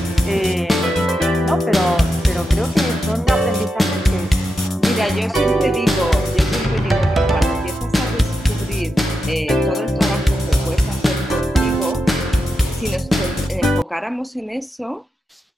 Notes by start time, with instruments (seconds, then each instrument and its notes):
Already playing: fretless electric bass F2, synth keys E4 F4 A4 C5
0.05 closed hi-hat
0.18 fretless electric bass F2, kick, closed hi-hat
0.31 closed hi-hat
0.44 fretless electric bass F2, closed hi-hat
0.57 closed hi-hat
0.70 fretless electric bass F2, synth keys A4 D5, snare, tambourine
0.82 synth keys B4 E5, closed hi-hat
0.95 fretless electric bass F2, synth keys B4 E5, closed hi-hat
1.08 synth keys G4 C5, closed hi-hat
1.20 fretless electric bass E2, synth keys E3 E4 G4 B4 D5, closed hi-hat
1.35 closed hi-hat
1.48 closed hi-hat
1.60 closed hi-hat
1.73 fretless electric bass E2, snare, tambourine
1.86 closed hi-hat
1.99 fretless electric bass E2, kick, closed hi-hat
2.12 closed hi-hat
2.25 fretless electric bass E2, kick, closed hi-hat
2.38 closed hi-hat
2.51 fretless electric bass E2, kick, closed hi-hat
2.64 closed hi-hat
2.77 fretless electric bass E2, snare, tambourine
2.89 closed hi-hat
3.03 fretless electric bass E2, closed hi-hat
3.15 closed hi-hat
3.27 fretless electric bass F#2, synth keys F#4 A4 C5 D5, kick, closed hi-hat
3.41 closed hi-hat
3.54 closed hi-hat
3.67 closed hi-hat
3.80 fretless electric bass F#2, snare, tambourine
3.93 closed hi-hat
4.05 fretless electric bass F#2, kick, closed hi-hat
4.19 closed hi-hat
4.32 fretless electric bass F#2, kick, closed hi-hat
4.44 closed hi-hat
4.58 fretless electric bass F#2, closed hi-hat
4.71 closed hi-hat
4.83 fretless electric bass F#2, snare, tambourine
4.96 closed hi-hat
5.09 fretless electric bass F#2, closed hi-hat
5.22 closed hi-hat
5.34 fretless electric bass G1, synth keys G2 F#4 G4 B4 D5, closed hi-hat
5.48 closed hi-hat
5.61 closed hi-hat
5.74 closed hi-hat
5.87 fretless electric bass G1, snare, tambourine
6.00 closed hi-hat
6.12 fretless electric bass G1, kick, closed hi-hat
6.25 closed hi-hat
6.38 fretless electric bass G1, kick, snare
6.52 snare
6.64 fretless electric bass G1, high tom
6.78 high tom
6.90 fretless electric bass G1, synth keys D5 G5, mid tom
7.03 mid tom
7.16 fretless electric bass G1, synth keys B4 E5, floor tom
7.29 synth keys A4 D5, floor tom
7.41 fretless electric bass A1, synth keys A2 C4 E4 A4 C5, kick, closed hi-hat
7.55 closed hi-hat
7.68 closed hi-hat
7.81 fretless electric bass A1, closed hi-hat
7.94 fretless electric bass A1, snare
8.07 closed hi-hat
8.19 fretless electric bass A1, kick, closed hi-hat
8.32 closed hi-hat
8.45 fretless electric bass A1, kick, closed hi-hat
8.58 closed hi-hat
8.71 fretless electric bass A1, closed hi-hat
8.85 closed hi-hat
8.97 fretless electric bass A1, snare
9.10 closed hi-hat
9.23 fretless electric bass B1, closed hi-hat
9.36 closed hi-hat
9.48 fretless electric bass C2, synth keys C3 D4 E4 G4 C5, closed hi-hat
9.62 closed hi-hat
9.75 closed hi-hat
9.88 fretless electric bass C2, closed hi-hat
10.01 fretless electric bass C2, snare
10.14 closed hi-hat
10.27 fretless electric bass C2, kick, closed hi-hat
10.40 closed hi-hat
10.53 fretless electric bass C2, kick, closed hi-hat
10.65 closed hi-hat
10.78 fretless electric bass C2, kick, closed hi-hat
10.91 closed hi-hat
11.04 fretless electric bass C2, snare
11.17 closed hi-hat
11.30 fretless electric bass E1, synth keys D4 E4 G4 C5, closed hi-hat
11.43 closed hi-hat
11.55 fretless electric bass F1, synth keys C4 F4 A4 C5, kick, closed hi-hat
11.69 closed hi-hat
11.82 closed hi-hat
11.95 fretless electric bass F1, closed hi-hat
12.07 fretless electric bass F1, snare
12.20 closed hi-hat
12.33 fretless electric bass F1, kick, closed hi-hat
12.46 closed hi-hat
12.59 fretless electric bass F1, kick, closed hi-hat
12.72 closed hi-hat
12.85 fretless electric bass F1, closed hi-hat
12.98 closed hi-hat
13.11 fretless electric bass F1, snare
13.24 closed hi-hat
13.37 fretless electric bass F#1, closed hi-hat
13.50 closed hi-hat
13.62 fretless electric bass G1, synth keys G2 B3 D4 G4 B4, closed hi-hat
13.76 closed hi-hat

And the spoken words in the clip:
Eh, ¿no? Pero, pero creo que son aprendizajes que... Mira, yo siempre digo, yo siempre digo que cuando empiezas a descubrir eh, todo el trabajo que puedes hacer contigo, si nos enfocáramos en eso,